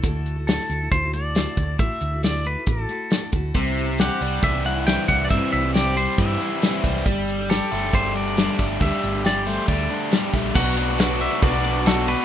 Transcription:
<<
  \new Staff \with { instrumentName = "String section" } { \time 4/4 \key d \mixolydian \tempo 4 = 137 r1 | r1 | r1 | r1 |
r1 | r1 | <b' d'' fis'' d'''>1 | }
  \new Staff \with { instrumentName = "Pedal steel guitar" } { \time 4/4 \key d \mixolydian r4 a'4 c''8 d''4. | e''4 d''8 b'8 a'4. r8 | r4 fis''4 e''8 fis''8 g''8 fis''16. d''32 | e''8 e''8 d''8 c''8 e''4. r8 |
r4 a'4 c''8 d''4. | e''4 d''8 c''8 d''4. r8 | fis''4. e''8 d''4 a'8 b'8 | }
  \new Staff \with { instrumentName = "Steel-string acoustic guitar" } { \time 4/4 \key d \mixolydian <d a e' fis' a'>8. <e' fis' a'>16 <d a e' fis' a'>8 <a e' fis' a'>16 <e' fis' a'>8 <e' fis' a'>16 <a e' fis' a'>8 <d a e' fis' a'>8 <a e' fis' a'>8 | <d a e' fis' a'>8. <e' fis' a'>16 <d a e' fis' a'>8 <a e' fis' a'>16 <e' fis' a'>8 <e' fis' a'>16 <a e' fis' a'>8 <d a e' fis' a'>8 <a e' fis' a'>8 | <c e g c' e' c''>8. <g c' e' c''>16 <c e g c' e' c''>8 <g c' e' c''>8. <g c' e' c''>16 <g c' e' c''>16 <g c' e' c''>16 <c e g c' e' c''>8 <g c' c''>8 | <c e g c' e' c''>8. <g c' e' c''>16 <c e g c' e' c''>8 <g c' e' c''>8. <g c' e' c''>16 <g c' c''>16 <g c' e' c''>16 <c e g c' e' c''>8 <g c' e' c''>8 |
<g d' g' a'>8. <d' g' a'>16 <g d' g' a'>8 <g d' g' a'>16 <d' g' a'>8 <d' g' a'>16 <g d' g' a'>8 <g d' g' a'>8 <g d' g' a'>8 | <g d' g' a'>8. <d' g' a'>16 <g d' g' a'>8 <g d' g' a'>8. <d' g' a'>16 <g d' a'>8 <g d' g' a'>8 <g d' g' a'>8 | <b, fis b d' fis' b'>8 <b d' b'>16 <b d' fis' b'>16 <b, fis b d' fis' b'>16 <b d' fis' b'>8 <b d' fis' b'>8 <b d' fis' b'>16 <b d' fis' b'>16 <b d' fis' b'>16 <b, fis b d' fis' b'>8 <b d' b'>8 | }
  \new Staff \with { instrumentName = "Overdriven electric guitar" } { \time 4/4 \key d \mixolydian r1 | r1 | c4 g'8 g8 e8 e'8 e8 g8 | c4 g'8 g8 e8 e'8 e8 g8 |
g4 g'8 a8 g8 d'8 g8 a8 | g4 g'8 a8 g8 d'8 g8 a8 | <b, fis b d' fis'>8 <b d' fis'>8 <fis b d' fis'>8 <b d' fis'>8 <b, fis b d' fis'>4 <fis b d' fis'>8 <b d' fis'>8 | }
  \new Staff \with { instrumentName = "Fingered electric bass" } { \clef bass \time 4/4 \key d \mixolydian d,4. d,8 d,4. d,8 | a,,16 r16 d,4. a,,8 r4 d,8 | c,4. c,8 c,4. c,8 | g,16 r16 c,4. g,8 r4 c,8 |
g,,4. g,,8 g,,4. g,,8 | d,16 r16 g,,4. d,8 r4 bes,,8 | b,,2 b,,2 | }
  \new DrumStaff \with { instrumentName = "Drums" } \drummode { \time 4/4 <hh bd>8 hh8 <hh sn>16 sn16 hh8 <hh bd>8 hh8 <hh sn>8 <hh bd>8 | <hh bd>8 hh8 <hh sn>16 sn16 hh8 <hh bd>8 hh8 <hh sn>8 <hh bd>8 | <hh bd>8 hh8 <hh sn>8 hh8 <hh bd>8 hh8 <hh sn>8 <hh bd>8 | <hh bd>8 hh8 <hh sn>16 sn16 hh8 <hh bd>8 hh8 <hh sn>8 <hh bd>16 sn16 |
<hh bd>8 hh8 <hh sn>8 hh8 <hh bd>8 hh8 <hh sn>8 <hh bd>8 | <hh bd>8 hh8 <hh sn>8 hh8 <hh bd>8 hh8 <hh sn>8 <hh bd>8 | <cymc bd>8 cymr8 <cymr sn>8 cymr8 <bd cymr>8 cymr8 <cymr sn>8 cymr8 | }
>>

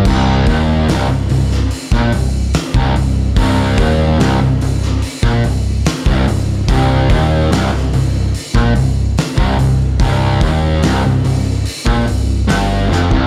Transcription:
<<
  \new Staff \with { instrumentName = "Distorted electric guitar" } { \clef bass \time 4/4 \key c \minor \tempo 4 = 72 c,8 ees,8 c,16 c,16 c,8 r16 bes,16 c,8 r16 c,16 c,8 | c,8 ees,8 c,16 c,16 c,8 r16 bes,16 c,8 r16 c,16 c,8 | c,8 ees,8 c,16 c,16 c,8 r16 bes,16 c,8 r16 c,16 c,8 | c,8 ees,8 c,16 c,16 c,8 r16 bes,16 c,8 g,8 f,16 c,16 | }
  \new Staff \with { instrumentName = "Picked electric bass" } { \clef bass \time 4/4 \key c \minor c,,8 ees,,8 c,,16 c,,16 c,,8 r16 bes,,16 c,,8 r16 c,,16 c,,8 | c,,8 ees,,8 c,,16 c,,16 c,,8 r16 bes,,16 c,,8 r16 c,,16 c,,8 | c,,8 ees,,8 c,,16 c,,16 c,,8 r16 bes,,16 c,,8 r16 c,,16 c,,8 | c,,8 ees,,8 c,,16 c,,16 c,,8 r16 bes,,16 c,,8 g,,8 f,,16 c,,16 | }
  \new DrumStaff \with { instrumentName = "Drums" } \drummode { \time 4/4 <cymc bd>8 <hho bd>8 <hho sn>8 hho16 sn16 hho16 <bd sn>16 hho8 <hho sn>16 bd16 hho8 | <hho bd>8 <hho bd>8 <hho sn>8 hho16 sn16 hho16 <bd sn>16 hho8 <hho sn>16 bd16 hho8 | <hho bd>8 <hho bd>8 <hho sn>8 hho8 hho16 <bd sn>16 hho8 <hho sn>16 bd16 hho8 | <hho bd>8 <hho bd>8 <hho sn>8 hho8 hho16 bd16 hho8 <hho sn>8 sn16 bd16 | }
>>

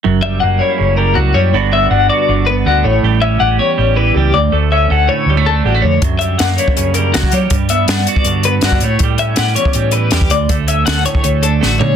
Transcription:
<<
  \new Staff \with { instrumentName = "Clean electric guitar" } { \time 4/4 \key d \major \tempo 4 = 161 r8 e''8 fis''8 cis''4 ais'8 fis'8 cis''8 | r8 e''8 fis''8 d''4 b'8 fis'8 cis''8 | r8 e''8 fis''8 cis''4 b'8 g'8 d''8 | r8 e''8 fis''8 cis''4 a'8 fis'8 cis''8 |
r8 e''8 fis''8 cis''4 ais'8 fis'8 cis''8 | r8 e''8 fis''8 d''4 b'8 fis'8 cis''8 | r8 e''8 fis''8 cis''4 b'8 g'8 d''8 | r8 e''8 fis''8 cis''4 a'8 fis'8 cis''8 | }
  \new Staff \with { instrumentName = "Clean electric guitar" } { \clef bass \time 4/4 \key d \major << { r8 g8 ais8 e'4 g4 g8 | <d b d' fis'>8 b8 d'8 fis'4 b4 r8 | g8 cis'8 g'4 g4 g8 r8 | a8 cis'8 a'4 g16 a8. g16 a16 r8 |
r8 g8 ais8 e'4 g4 g8~ | g8 b8 d'8 fis'4 b4 r8 | g8 cis'8 g'4 g4 g8 r8 | a8 cis'8 a'4 a4 a8 r8 | } \\ { fis,2 cis4 fis4 | g,2 d4 d8 a,8~ | a,4. e,4 e4 d,8~ | d,4. a,4 d4 d,8 |
fis,2 cis4 fis4 | g,2 d4 d8 a,8~ | a,4. e,4 e4 d,8~ | d,4. a,4 d4 d,8 | } >> }
  \new Staff \with { instrumentName = "Fingered electric bass" } { \clef bass \time 4/4 \key d \major fis,,4 fis,,8 r8 fis,,4 cis,8 fis,8 | g,,4 g,,8 r8 g,,4 d,8 a,,8 | a,,4 a,,8 r8 a,,4 cis,8 d,8 | d,4 d,8 r8 d,4 a,,8 f,8 |
fis,4 fis,8 r8 fis,4 cis,8 fis8 | g,4 g,8 r8 g,4 g,8 a,8 | a,4 a,8 r8 a,4 e,8 d,8 | d,4 d,8 r8 d,4 a,,8 d8 | }
  \new DrumStaff \with { instrumentName = "Drums" } \drummode { \time 4/4 r4 r4 r4 r4 | r4 r4 r4 r4 | r4 r4 r4 r4 | r4 r4 r4 r4 |
<hh bd>8 hh8 <hh sn>8 hh16 bd16 hh8 hh8 <hh sn>16 bd16 hh8 | <hh bd>8 hh8 <hh sn>16 sn16 hh16 bd16 hh8 hh8 <hh sn>16 bd16 hh8 | <hh bd>8 hh8 <hh sn>8 hh16 bd16 hh8 hh8 <hh sn>16 bd16 hh8 | <hh bd>8 hh8 <hh sn>8 hh16 bd16 hh8 hh8 sn8 tomfh8 | }
>>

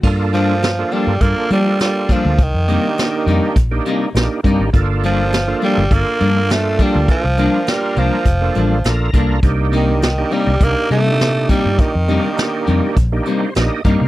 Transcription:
<<
  \new Staff \with { instrumentName = "Tonewheel organ" } { \time 4/4 \key g \minor \tempo 4 = 102 << { r1 | r1 | r1 | r2. bes''4 |
r1 | r2 r8 c''8 ees''8 f''8 | } \\ { <bes d' f' a'>4 r16 <bes d' f' a'>8. <bes d' f' a'>8. <bes d' f' a'>4~ <bes d' f' a'>16 | r8 <bes d' ees' g'>4. r16 <bes d' ees' g'>8. <bes d' ees' g'>8 <bes d' ees' g'>8 | <bes d' f' a'>4 r16 <bes d' f' a'>8. <bes d' f' a'>8. <bes d' f' a'>4~ <bes d' f' a'>16~ | <bes d' f' a'>16 r16 <bes d' f' bes'>4. r16 <bes d' f' a'>8. <bes d' f' a'>8 <bes d' f' a'>8 |
<bes d' ees' g'>4 r16 <bes d' ees' g'>8. <bes d' ees' g'>8. <bes, d' ees' g'>4~ <bes, d' ees' g'>16~ | <bes, d' ees' g'>16 r16 <bes d' ees' g'>4. r16 <bes d' ees' g'>8. <bes d' ees' g'>8 <bes d' ees' g'>8 | } >> }
  \new Staff \with { instrumentName = "Clean electric guitar" } { \clef bass \time 4/4 \key g \minor r8 <g, f bes d'>8 r8 <g, f bes d'>8 r8 <g, f bes d'>8 r8 <g, f bes d'>8 | r8 <c g bes ees'>8 r8 <c g bes ees'>8 r8 <c g bes ees'>8 r8 <c g bes ees'>8 | r8 <g, f bes d'>8 r8 <g, f bes d'>8 r8 <g, f bes d'>8 r8 <g, f bes d'>8 | r8 <g, f bes d'>8 r8 <g, f bes d'>8 r8 <g, f bes d'>8 r8 <g, f bes d'>8 |
r8 <c g bes ees'>8 r8 <c g bes ees'>8 r8 <c g bes ees'>8 r8 <c g bes ees'>8 | r8 <c g bes ees'>8 r8 <c g bes ees'>8 r8 <c g bes ees'>8 r8 <c g bes ees'>8 | }
  \new Staff \with { instrumentName = "Tenor saxophone" } { \clef bass \time 4/4 \key g \minor r8 f4 g8 bes8 g8 g8 f8 | ees2 r2 | r8 f4 g8 bes4 a8 g8 | f4 g8 f4. r4 |
r8 ees8 ees8 g8 bes8 a4 g8 | ees2 r2 | }
  \new Staff \with { instrumentName = "Fingered electric bass" } { \clef bass \time 4/4 \key g \minor g,4.~ g,16 g,16 g,16 r16 g4~ g16 d,16 | c,16 f,8 r8. f,16 r16 bes,,8 r8 bes,,16 r16 g,16 aes,,16 | g,,4.~ g,,16 g,,16 g,,16 r16 g,4~ g,16 d,16 | r16 c,8 r8. c,16 r16 f,,8 a,,8 bes,,8 c,8 |
c,4.~ c,16 c,16 c,16 r16 c4~ c16 g,16 | r16 f,8 r8. f,16 r16 bes,,8 r8 bes,,16 r16 g,16 c16 | }
  \new DrumStaff \with { instrumentName = "Drums" } \drummode { \time 4/4 <cymc bd>8 hh8 <hh sn>8 hh8 <hh bd>8 hh8 <hh sn>8 <hh bd>8 | <hh bd>8 hh8 <hh sn>8 hh8 <hh bd>8 hh8 <hh sn>8 <hh bd>8 | <hh bd>8 hh8 <hh sn>8 hh8 <hh bd>8 hh8 <hh sn>8 <hh bd>8 | <hh bd>8 hh8 <hh sn>8 hh8 <hh bd>8 hh8 <hh sn>8 <hh bd>8 |
<hh bd>8 hh8 <hh sn>8 hh8 <hh bd>8 hh8 <hh sn>8 <hh bd>8 | <hh bd>8 hh8 <hh sn>8 hh8 <hh bd>8 hh8 <hh sn>8 <hh bd>8 | }
>>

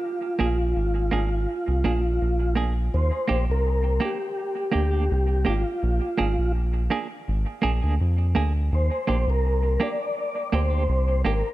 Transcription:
<<
  \new Staff \with { instrumentName = "Tonewheel organ" } { \time 4/4 \key ees \major \tempo 4 = 83 f'2.~ f'8 r8 | c''8. bes'8. g'4. g'8 f'8~ | f'4 r2. | c''8. bes'8. d''4 c''4 bes'8 | }
  \new Staff \with { instrumentName = "Clean electric guitar" } { \time 4/4 \key ees \major r8 <bes d' aes'>16 r8. <bes d' aes'>16 r8. <bes d' aes'>16 r8. <bes d' aes'>16 r16 | r8 <bes d' g'>16 r8. <bes d' g'>16 r8. <bes d' g'>16 <bes d' g'>16 r8 <bes d' g'>16 r16 | r8 <bes d' aes'>16 r8. <bes d' aes'>16 r8. <bes d' aes'>16 <bes d' aes'>16 r8 <bes d' aes'>16 r16 | r8 <bes d' g'>16 r8. <bes d' g'>16 r8. <bes d' g'>16 <bes d' g'>16 r8 <bes d' g'>16 r16 | }
  \new Staff \with { instrumentName = "Analog synth bass" } { \clef bass \time 4/4 \key ees \major r8 bes,,8 aes,,8 aes,,8 r16 c,16 bes,,8 bes,,4 | ees,16 r16 bes,,16 c,8. r4 d,8 c,8 aes,,16 r16 | bes,,16 r16 aes,,16 bes,,8. r8 aes,,16 r16 bes,,16 d,16 f,8 d,8 | ees,16 r16 bes,,16 c,8. r4 d,8 c,8 aes,,16 r16 | }
>>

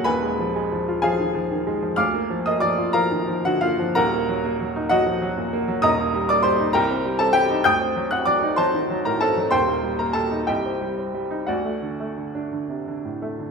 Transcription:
<<
  \new Staff \with { instrumentName = "Grand piano" } { \time 6/8 \key ees \minor \tempo 4. = 63 <ces'' aes'' ces'''>4. <aes' f'' aes''>4. | <f'' d''' f'''>8. <ees'' ees'''>16 <d'' d'''>8 <bes' f'' bes''>8. <ges' ges''>16 <f' f''>8 | <bes' ges'' bes''>4. <ges' ees'' ges''>4. | \key d \phrygian <ees'' bes'' ees'''>8. <d'' d'''>16 <c'' c'''>8 <bes' g'' bes''>8. <a' a''>16 <g' g''>8 |
<g'' ees''' g'''>8. <fis'' fis'''>16 <d'' d'''>8 <c'' a'' c'''>8. <bes' bes''>16 <a' a''>8 | <c'' g'' c'''>8. <bes' bes''>16 <a' a''>8 <g' ees'' g''>4. | <fis' d'' fis''>4. r4. | }
  \new Staff \with { instrumentName = "Grand piano" } { \clef bass \time 6/8 \key ees \minor <ees,, ees,>16 aes16 f16 aes16 f16 f'16 f16 ees16 f16 ees16 aes16 f16 | d,16 bes16 f16 bes16 f16 f'16 f16 ees16 f16 d16 bes16 f16 | <ees,, ees,>16 bes16 ges16 bes16 ges16 ees'16 ges16 f16 ges16 bes,16 bes16 ges16 | \key d \phrygian <ees,, ees,>16 bes16 g16 bes16 g16 ees'16 c,16 c'16 g16 c'16 g16 ees'16 |
d,16 c'16 fis16 c'16 fis16 ees'16 fis16 ees16 fis16 a,16 c'16 fis16 | <ees,, ees,>16 bes16 g16 bes16 g16 ees'16 c,16 c'16 g16 c'16 g16 ees'16 | d,16 a16 d16 a16 d16 d'16 d16 c16 d16 a,16 a16 d16 | }
>>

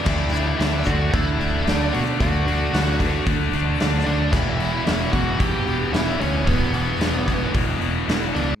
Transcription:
<<
  \new Staff \with { instrumentName = "Lead electric guitar" } { \time 4/4 \key d \major \tempo 4 = 112 <e' e''>4 <e' e''>8 <fis' fis''>8 <e' e''>4 <d' d''>8 <fis' fis''>8 | <fis' fis''>2 r4. <d' d''>8 | <e' e''>4 <e' e''>8 <fis' fis''>8 <g' g''>4 <e' e''>8 <cis' cis''>8 | <b b'>2 r4. <d' d''>8 | }
  \new Staff \with { instrumentName = "Distorted electric guitar" } { \clef bass \time 4/4 \key d \major <d a d'>8 <d a d'>8 <d a d'>8 <d a d'>8 <d a d'>8 <d a d'>8 <d a d'>8 <d a d'>8 | <d a d'>8 <d a d'>8 <d a d'>8 <d a d'>8 <d a d'>8 <d a d'>8 <d a d'>8 <d a d'>8 | <e, b, e>8 <e, b, e>8 <e, b, e>8 <e, b, e>8 <e, b, e>8 <e, b, e>8 <e, b, e>8 <e, b, e>8 | <e, b, e>8 <e, b, e>8 <e, b, e>8 <e, b, e>8 <e, b, e>8 <e, b, e>8 <e, b, e>8 <e, b, e>8 | }
  \new Staff \with { instrumentName = "Distorted electric guitar" } { \clef bass \time 4/4 \key d \major <d a d'>8 <d a d'>8 <d a d'>8 <d a d'>8 <d a d'>8 <d a d'>8 <d a d'>8 <d a d'>8 | <d a d'>8 <d a d'>8 <d a d'>8 <d a d'>8 <d a d'>8 <d a d'>8 <d a d'>8 <d a d'>8 | <e, b, e>8 <e, b, e>8 <e, b, e>8 <e, b, e>8 <e, b, e>8 <e, b, e>8 <e, b, e>8 <e, b, e>8 | <e, b, e>8 <e, b, e>8 <e, b, e>8 <e, b, e>8 <e, b, e>8 <e, b, e>8 <e, b, e>8 <e, b, e>8 | }
  \new Staff \with { instrumentName = "Fingered electric bass" } { \clef bass \time 4/4 \key d \major d,4 d,8 d,8 d,8 d,8 d,8 b,8 | d,4 d,4 d,8 d,8 d,8 d,8 | e,,4 e,,8 e,,8 e,,8 e,,8 e,,8 d,8 | e,,4 e,,4 e,,8 e,,8 e,,8 cis,8 | }
  \new DrumStaff \with { instrumentName = "Drums" } \drummode { \time 4/4 <cymc bd>8 hho8 <hho sn>8 <hho bd>8 <hho bd>8 hho8 <hho sn>8 hho8 | <hho bd>8 hho8 <hho sn>8 <hho bd>8 <hho bd>8 hho8 <hho sn>8 hho8 | <cymc bd>8 hho8 <hho sn>8 <hho bd>8 <hho bd>8 hho8 <hho sn>8 hho8 | <hho bd>8 hho8 <hho sn>8 <hho bd>8 <hho bd>8 hho8 <hho sn>8 hho8 | }
>>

